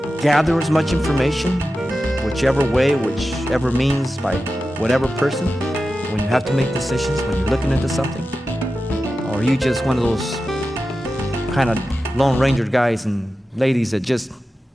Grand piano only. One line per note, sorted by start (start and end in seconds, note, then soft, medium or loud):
0.03 0.27 E3 medium
0.03 0.27 E4 medium
0.32 0.56 G3 medium
0.32 0.56 G4 medium
0.61 0.73 E4 medium
0.61 0.73 E5 medium
0.75 0.98 A#3 medium
0.75 0.98 A#4 medium
1.03 1.27 E3 medium
1.03 1.27 E4 medium
1.32 1.56 A#3 medium
1.32 1.56 A#4 medium
1.61 1.84 E4 medium
1.61 1.84 E5 medium
1.89 2.12 A#3 medium
1.89 2.13 A#4 medium
2.17 2.29 E4 medium
2.17 2.29 E5 medium
2.31 2.55 E3 medium
2.31 2.55 E4 medium
2.60 2.84 G3 medium
2.60 2.84 G4 medium
2.88 3.01 E4 medium
2.88 3.01 E5 medium
3.03 3.26 A#3 medium
3.03 3.27 A#4 medium
3.32 3.56 E3 medium
3.32 3.56 E4 medium
3.61 3.84 A#3 medium
3.61 3.85 A#4 medium
3.90 4.13 E4 medium
3.90 4.13 E5 medium
4.18 4.41 A#3 medium
4.18 4.42 A#4 medium
4.47 4.59 D#4 medium
4.47 4.59 D#5 medium
4.61 4.85 D#3 medium
4.61 4.85 D#4 medium
4.90 5.13 A3 medium
4.90 5.13 A4 medium
5.18 5.30 D#4 medium
5.18 5.30 D#5 medium
5.33 5.56 C4 medium
5.33 5.56 C5 medium
5.61 5.85 D#3 medium
5.61 5.85 D#4 medium
5.90 6.13 A3 medium
5.90 6.13 A4 medium
6.18 6.42 D#4 medium
6.18 6.42 D#5 medium
6.46 6.70 A3 medium
6.46 6.71 A4 medium
6.75 6.87 E4 medium
6.75 6.87 E5 medium
6.90 7.13 E3 medium
6.90 7.14 E4 medium
7.19 7.42 G3 medium
7.19 7.43 G4 medium
7.47 7.59 E4 medium
7.47 7.59 E5 medium
7.62 7.85 A#3 medium
7.62 7.85 A#4 medium
7.90 8.13 E3 medium
7.90 8.14 E4 medium
8.19 8.42 B3 medium
8.19 8.42 B4 medium
8.47 8.71 E4 medium
8.47 8.71 E5 medium
8.75 8.99 A3 medium
8.75 8.99 A4 medium
9.04 9.16 F4 medium
9.04 9.16 F5 medium
9.18 9.42 F3 medium
9.18 9.42 F4 medium
9.46 9.70 A3 medium
9.46 9.71 A4 medium
9.76 9.88 F4 medium
9.76 9.88 F5 medium
9.90 10.13 C4 medium
9.90 10.14 C5 medium
10.18 10.42 F3 medium
10.18 10.42 F4 medium
10.47 10.71 C4 medium
10.47 10.71 C5 medium
10.76 11.00 F4 medium
10.76 11.00 F5 medium
11.05 11.29 C4 medium
11.05 11.29 C5 medium
11.33 11.45 F4 medium
11.33 11.45 F5 medium
11.48 11.71 F3 medium
11.48 11.71 F4 medium
11.77 12.00 B3 medium
11.77 12.00 B4 medium
12.06 12.17 F4 medium
12.06 12.17 F5 medium
12.20 12.43 D4 medium
12.20 12.43 D5 medium
12.49 12.57 E3 medium
12.49 12.57 E4 medium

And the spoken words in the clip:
gather as much information, whichever way, whichever means, by whatever person, when you have to make decisions, when you're looking into something? Or are you just one of those kind of Lone Ranger guys and ladies that just,